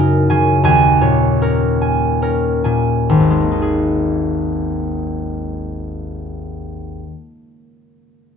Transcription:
Already playing: F#2 C#3 C#4 D#4 A#4 C#5 D#5 G#5
0.30 C#3 G#5
0.64 D#2 G#5
1.01 A#2 C#5
1.42 C#4 A#4
1.82 G#5
2.22 C#4 A#4
2.64 A#2 G#5
3.09 G#1
3.20 D#2
3.30 G#3
3.41 A#3
3.51 D#4
3.62 G#4

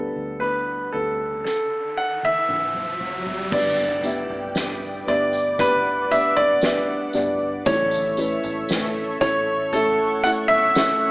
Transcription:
Already playing: D2 D3 G3 B3 D4 G4 A4 B4, riser
0.16 D2
0.40 D3 G3 B3 D4 G4 B4
0.92 D2 G3 B3 D4 G4 A4 B4
1.44 A4, snare
1.97 F#5
2.23 E5, high tom
2.49 mid tom
2.74 mid tom
3.01 floor tom
3.26 floor tom
3.51 G1 G2 D3 G3 B3 D4 G4 B4 D5 G5 D6, kick, floor tom, crash, tambourine, impact
3.77 tambourine
4.03 B3 D4 G4 B4 E5, tambourine
4.30 G1, floor tom
4.55 G3 B3 D4 G4 B4 D5, snare, tambourine
5.07 G1 B3 D4 G4 B4 D5 E5
5.33 tambourine
5.58 B3 D4 G4 B4 D5 F#5, kick, floor tom, tambourine
6.11 B3 D4 G4 B4 D5 E5, tambourine
6.37 D5, floor tom
6.61 G3 B3 D4 G4 B4 E5, snare, tambourine
7.13 G1 B3 D4 G4 B4 D5, floor tom, tambourine
7.65 A1 A2 E3 A3 C#4 E4 A4 C#5 E5 C#6, kick, floor tom, tambourine
7.91 tambourine
8.17 A3 C#4 E4 A4 B4, tambourine
8.43 A1, floor tom, tambourine
8.68 A3 C#4 E4 A4 B4, snare, tambourine
9.20 A1 A3 C#4 E4 A4 C#5, kick
9.73 A3 C#4 E4 A4 E5 F#5, floor tom, tambourine
10.24 A3 C#4 E4 A4 E5 F#5, tambourine
10.48 E5, floor tom
10.75 A3 C#4 E4 A4 E5, snare, tambourine

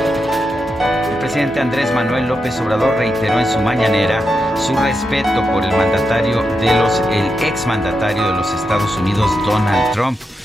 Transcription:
Already playing: A1 E3 C#4 E4 A4 C#5 E5 F#5
0.05 C#4
0.28 E4 A5
0.57 C#4
0.80 A1 B4 D5 F#5
1.06 G#3
1.32 E4 E5
1.58 B3
1.82 G#3 G#4 B4 D5
2.08 E2
2.32 B3
2.56 E4
2.80 A1 A4 C#5 E5
3.05 A3
3.29 E4 F#5
3.54 C#4
3.78 A3 A4 C#5 E5
4.04 E2
4.27 C#4 A5
4.52 E4
4.77 C#2 G#5
5.02 A3
5.24 E4 F#5
5.48 C#4
5.71 A3 A4 C#5 E5
5.96 C#3
6.20 C#4
6.44 E4
6.66 A1 A4 C#5 F#5
6.93 F#3
7.18 E4
7.41 F#4
7.67 E4
7.93 C#4
8.19 F#4 D#6
8.47 E4
8.70 A1 C#6
8.96 F#3
9.22 D#4 B5
9.48 F#4
9.73 B4 D#5 F#5 A5

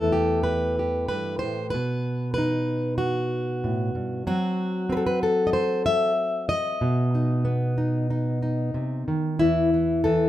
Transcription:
Already playing: E2 E3 A3 E4 A4
0.12 G4
0.43 B4
0.79 G4
1.08 G2 B4
1.39 A2 C5
1.70 B2 B4
2.34 B4
2.38 D#4
2.98 F#4
3.64 A2
3.95 G2
4.27 F#3 C4 F#4
4.89 C4 B4
4.97 A4
5.07 B4
5.23 A4
5.47 D#5
5.53 C5
5.86 E5
6.49 D#5
6.81 B2
7.15 D#4
7.45 B3
7.78 D#4
8.10 D#4
8.42 D#4
8.74 C3
9.08 D#3
9.39 E2 E3 E4
9.74 E3
10.04 E3 A4

